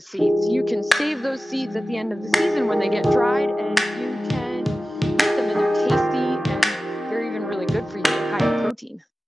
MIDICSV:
0, 0, Header, 1, 4, 480
1, 0, Start_track
1, 0, Key_signature, -4, "minor"
1, 0, Tempo, 714286
1, 123, Time_signature, 4, 2, 24, 8
1, 5850, End_track
2, 0, Start_track
2, 0, Title_t, "Grand piano"
2, 0, Program_c, 0, 0
2, 124, Note_on_c, 0, 53, 74
2, 128, Note_on_c, 0, 63, 69
2, 131, Note_on_c, 0, 67, 70
2, 135, Note_on_c, 0, 68, 87
2, 241, Control_c, 0, 64, 127
2, 816, Note_off_c, 0, 53, 0
2, 818, Note_off_c, 0, 63, 0
2, 820, Note_off_c, 0, 67, 0
2, 822, Note_off_c, 0, 68, 0
2, 1563, Note_on_c, 0, 53, 74
2, 1567, Note_on_c, 0, 63, 69
2, 1571, Note_on_c, 0, 67, 68
2, 1574, Note_on_c, 0, 68, 80
2, 1741, Note_off_c, 0, 53, 0
2, 1743, Note_off_c, 0, 63, 0
2, 1745, Note_off_c, 0, 67, 0
2, 1746, Note_off_c, 0, 68, 0
2, 1803, Note_on_c, 0, 53, 75
2, 1807, Note_on_c, 0, 63, 65
2, 1810, Note_on_c, 0, 67, 70
2, 1814, Note_on_c, 0, 70, 80
2, 1981, Note_off_c, 0, 53, 0
2, 1983, Note_off_c, 0, 63, 0
2, 1985, Note_off_c, 0, 67, 0
2, 1987, Note_off_c, 0, 70, 0
2, 2042, Note_on_c, 0, 53, 77
2, 2046, Note_on_c, 0, 63, 68
2, 2050, Note_on_c, 0, 67, 68
2, 2054, Note_on_c, 0, 68, 83
2, 2736, Note_off_c, 0, 53, 0
2, 2737, Note_off_c, 0, 63, 0
2, 2739, Note_off_c, 0, 67, 0
2, 2741, Note_off_c, 0, 68, 0
2, 3485, Note_on_c, 0, 53, 74
2, 3488, Note_on_c, 0, 63, 69
2, 3492, Note_on_c, 0, 67, 64
2, 3496, Note_on_c, 0, 68, 82
2, 3662, Note_off_c, 0, 53, 0
2, 3664, Note_off_c, 0, 63, 0
2, 3665, Note_off_c, 0, 67, 0
2, 3668, Note_off_c, 0, 68, 0
2, 3724, Note_on_c, 0, 53, 75
2, 3727, Note_on_c, 0, 63, 71
2, 3731, Note_on_c, 0, 67, 67
2, 3735, Note_on_c, 0, 68, 82
2, 3901, Note_off_c, 0, 53, 0
2, 3903, Note_off_c, 0, 63, 0
2, 3905, Note_off_c, 0, 67, 0
2, 3907, Note_off_c, 0, 68, 0
2, 3965, Note_on_c, 0, 51, 76
2, 3969, Note_on_c, 0, 60, 71
2, 3972, Control_c, 0, 64, 0
2, 3973, Note_on_c, 0, 65, 72
2, 3976, Note_on_c, 0, 67, 82
2, 4100, Control_c, 0, 64, 127
2, 4657, Note_off_c, 0, 51, 0
2, 4659, Note_off_c, 0, 60, 0
2, 4661, Note_off_c, 0, 65, 0
2, 4662, Note_off_c, 0, 67, 0
2, 5404, Note_on_c, 0, 51, 76
2, 5408, Note_on_c, 0, 60, 74
2, 5411, Note_on_c, 0, 65, 73
2, 5414, Note_on_c, 0, 67, 83
2, 5581, Note_off_c, 0, 51, 0
2, 5583, Note_off_c, 0, 60, 0
2, 5585, Note_off_c, 0, 65, 0
2, 5587, Note_off_c, 0, 67, 0
2, 5644, Note_on_c, 0, 48, 84
2, 5648, Note_on_c, 0, 58, 83
2, 5651, Note_on_c, 0, 63, 82
2, 5652, Control_c, 0, 64, 0
2, 5655, Note_on_c, 0, 74, 96
2, 5743, Control_c, 0, 64, 127
2, 5839, Note_off_c, 0, 48, 0
2, 5841, Note_off_c, 0, 58, 0
2, 5843, Note_off_c, 0, 63, 0
2, 5845, Note_off_c, 0, 74, 0
2, 5850, End_track
3, 0, Start_track
3, 0, Title_t, "Analog synth pad"
3, 0, Program_c, 1, 89
3, 121, Note_on_c, 1, 53, 80
3, 121, Note_on_c, 1, 63, 69
3, 122, Note_on_c, 1, 56, 69
3, 123, Note_on_c, 1, 79, 89
3, 2024, Note_off_c, 1, 79, 0
3, 2043, Note_on_c, 1, 65, 84
3, 3935, Note_off_c, 1, 53, 0
3, 3936, Note_off_c, 1, 56, 0
3, 3944, Note_off_c, 1, 65, 0
3, 3963, Note_on_c, 1, 60, 68
3, 3964, Note_on_c, 1, 53, 78
3, 3964, Note_on_c, 1, 67, 88
3, 5615, Note_off_c, 1, 63, 0
3, 5627, Note_off_c, 1, 53, 0
3, 5627, Note_off_c, 1, 67, 0
3, 5643, Note_on_c, 1, 51, 76
3, 5643, Note_on_c, 1, 70, 81
3, 5644, Note_on_c, 1, 62, 68
3, 5850, Note_off_c, 1, 51, 0
3, 5850, Note_off_c, 1, 60, 0
3, 5850, Note_off_c, 1, 62, 0
3, 5850, Note_off_c, 1, 70, 0
3, 5850, End_track
4, 0, Start_track
4, 0, Title_t, "Drums"
4, 615, Note_on_c, 9, 26, 102
4, 682, Note_off_c, 9, 26, 0
4, 1572, Note_on_c, 9, 26, 104
4, 1639, Note_off_c, 9, 26, 0
4, 2043, Note_on_c, 9, 36, 99
4, 2111, Note_off_c, 9, 36, 0
4, 2535, Note_on_c, 9, 26, 101
4, 2602, Note_off_c, 9, 26, 0
4, 2892, Note_on_c, 9, 36, 92
4, 2959, Note_off_c, 9, 36, 0
4, 3132, Note_on_c, 9, 36, 79
4, 3200, Note_off_c, 9, 36, 0
4, 3372, Note_on_c, 9, 36, 81
4, 3439, Note_off_c, 9, 36, 0
4, 3491, Note_on_c, 9, 26, 102
4, 3558, Note_off_c, 9, 26, 0
4, 3963, Note_on_c, 9, 36, 109
4, 4031, Note_off_c, 9, 36, 0
4, 4336, Note_on_c, 9, 36, 80
4, 4404, Note_off_c, 9, 36, 0
4, 4454, Note_on_c, 9, 26, 107
4, 4521, Note_off_c, 9, 26, 0
4, 5165, Note_on_c, 9, 36, 90
4, 5232, Note_off_c, 9, 36, 0
4, 5411, Note_on_c, 9, 26, 105
4, 5478, Note_off_c, 9, 26, 0
4, 5643, Note_on_c, 9, 36, 100
4, 5710, Note_off_c, 9, 36, 0
4, 5850, End_track
0, 0, End_of_file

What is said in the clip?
seeds. You can save those seeds at the end of the season when they get dried, and you can eat them, and they're tasty and they're even really good for you. They're high in protein.